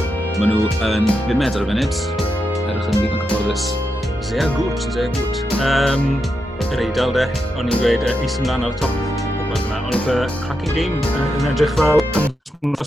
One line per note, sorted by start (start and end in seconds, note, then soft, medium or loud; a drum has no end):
0.00 1.04 E2 medium
0.00 1.04 E3 medium
0.00 1.01 G3 medium
0.00 1.01 A#3 medium
0.00 2.15 A#3 soft
0.00 1.01 C4 medium
0.00 2.15 C4 soft
0.00 1.01 E4 medium
0.00 1.52 G4 medium
0.00 1.01 A#4 medium
0.00 1.51 A#4 medium
0.00 2.15 G5 medium
0.05 2.18 E3 medium
0.34 closed hi-hat soft
0.70 kick medium
0.70 closed hi-hat medium
0.70 tambourine soft
1.07 1.78 C2 medium
1.07 2.11 E3 medium
1.07 2.11 A#3 medium
1.07 2.12 C4 medium
1.07 2.12 G5 medium
1.07 snare medium
1.07 closed hi-hat medium
1.07 tambourine medium
1.44 closed hi-hat soft
1.44 tambourine soft
1.82 2.16 E2 medium
1.82 2.90 C4 medium
1.82 2.90 D#4 medium
1.82 2.90 G#4 medium
1.82 kick medium
1.82 closed hi-hat medium
2.18 3.25 F2 medium
2.18 4.36 D#3 medium
2.18 3.22 G#3 medium
2.18 4.36 G#3 medium
2.18 3.22 C4 medium
2.18 4.36 C4 soft
2.18 3.22 D#4 medium
2.18 3.22 F4 medium
2.18 4.36 F4 medium
2.18 2.25 A#4 medium
2.18 kick medium
2.18 closed hi-hat medium
2.18 tambourine soft
2.25 3.26 C5 medium
2.55 closed hi-hat soft
2.92 3.30 C5 medium
2.92 kick medium
2.92 closed hi-hat medium
2.92 tambourine soft
3.28 3.99 C2 medium
3.28 3.35 G3 soft
3.28 4.32 C4 medium
3.28 4.33 D#4 medium
3.28 4.33 F4 medium
3.28 4.33 C5 medium
3.28 snare medium
3.28 closed hi-hat medium
3.28 tambourine medium
3.32 4.35 G#3 medium
3.32 4.05 D#4 medium
3.32 4.37 G#4 medium
3.32 4.00 C5 medium
3.66 closed hi-hat soft
3.66 tambourine soft
4.03 4.37 A1 medium
4.03 5.11 D#4 medium
4.03 5.11 F4 medium
4.03 5.15 A#4 medium
4.03 kick medium
4.03 closed hi-hat medium
4.39 5.46 A#1 medium
4.39 5.46 A#2 medium
4.39 5.50 D#3 medium
4.39 5.43 G#3 medium
4.39 5.48 G#3 medium
4.39 5.43 A#3 medium
4.39 5.49 A#3 soft
4.39 5.43 D#4 medium
4.39 4.46 E4 medium
4.39 5.43 F4 medium
4.39 5.44 A#4 medium
4.39 kick medium
4.39 closed hi-hat medium
4.39 tambourine soft
4.46 5.49 F4 medium
4.77 closed hi-hat soft
5.13 5.49 G#4 medium
5.13 kick medium
5.13 closed hi-hat medium
5.13 tambourine soft
5.49 6.24 A#1 medium
5.49 6.57 A#2 medium
5.49 6.61 F3 medium
5.49 6.53 G#3 medium
5.49 6.59 G#3 soft
5.49 6.53 A#3 medium
5.49 6.61 A#3 soft
5.49 6.59 F4 medium
5.49 6.54 F4 medium
5.49 6.54 A#4 medium
5.49 6.54 D5 medium
5.49 snare medium
5.49 closed hi-hat medium
5.49 tambourine medium
5.53 6.58 D4 medium
5.53 6.58 F4 soft
5.53 5.95 G#4 medium
5.87 closed hi-hat soft
5.87 tambourine soft
6.24 6.58 E1 medium
6.24 7.69 D#4 medium
6.24 7.68 A#4 medium
6.24 kick medium
6.24 closed hi-hat medium
6.59 7.67 F1 medium
6.59 8.78 D#3 soft
6.59 7.63 G#3 medium
6.59 8.78 G#3 soft
6.59 7.63 C4 medium
6.59 8.78 C4 soft
6.59 7.64 D#4 medium
6.59 7.64 F4 medium
6.59 8.78 F4 medium
6.59 7.64 C5 medium
6.59 kick medium
6.59 closed hi-hat medium
6.59 tambourine soft
6.97 closed hi-hat soft
7.34 kick medium
7.34 closed hi-hat medium
7.34 tambourine soft
7.70 8.41 C2 medium
7.70 7.77 G3 soft
7.70 8.74 C4 medium
7.70 8.75 D#4 medium
7.70 8.78 D#4 medium
7.70 8.75 F4 medium
7.70 8.78 G#4 medium
7.70 8.75 A#4 medium
7.70 8.45 C5 medium
7.70 snare medium
7.70 closed hi-hat medium
7.70 tambourine medium
7.77 8.78 G#3 medium
8.07 closed hi-hat soft
8.07 tambourine soft
8.45 8.79 F#1 medium
8.45 8.80 A#4 medium
8.45 kick medium
8.45 closed hi-hat medium
8.80 9.88 G1 medium
8.80 9.88 G2 medium
8.80 10.98 D#3 medium
8.80 9.86 D#3 medium
8.80 9.85 G3 medium
8.80 10.98 A#3 soft
8.80 9.85 A#3 medium
8.80 10.26 A#3 medium
8.80 10.98 D4 medium
8.80 9.85 D4 medium
8.80 10.26 D4 medium
8.80 10.30 G4 medium
8.80 9.86 A#4 medium
8.80 10.98 G5 medium
8.80 kick medium
8.80 closed hi-hat medium
8.80 tambourine soft
9.18 closed hi-hat soft
9.55 kick medium
9.55 closed hi-hat medium
9.55 tambourine soft
9.92 10.62 F1 medium
9.92 9.98 F3 medium
9.92 10.96 A#3 medium
9.92 10.96 D4 medium
9.92 10.96 C5 medium
9.92 snare medium
9.92 closed hi-hat medium
9.92 tambourine medium
9.98 10.99 D#3 medium
10.28 closed hi-hat soft
10.28 tambourine soft
10.66 11.00 A1 medium
10.66 11.74 D4 medium
10.66 11.74 F4 medium
10.66 11.74 G#4 medium
10.66 kick medium
10.66 closed hi-hat medium
11.03 12.09 A#1 medium
11.03 12.10 A#2 medium
11.03 12.27 F3 medium
11.03 12.07 G#3 medium
11.03 12.27 A#3 medium
11.03 12.07 A#3 medium
11.03 12.27 D4 soft
11.03 12.07 D4 medium
11.03 12.07 F4 medium
11.03 11.10 G4 medium
11.03 12.07 A#4 medium
11.03 kick medium
11.03 closed hi-hat medium
11.03 tambourine medium
11.10 12.27 G#3 medium
11.40 closed hi-hat soft
11.76 12.15 C5 medium
11.76 kick medium
11.76 closed hi-hat medium
11.76 tambourine soft
12.13 12.27 F1 medium
12.13 12.27 G#3 medium
12.13 12.27 A#3 medium
12.13 12.27 D4 medium
12.13 12.27 F4 medium
12.13 12.27 G#4 medium
12.13 12.27 A#4 medium
12.13 12.27 C5 medium
12.13 snare medium
12.13 closed hi-hat medium
12.13 tambourine medium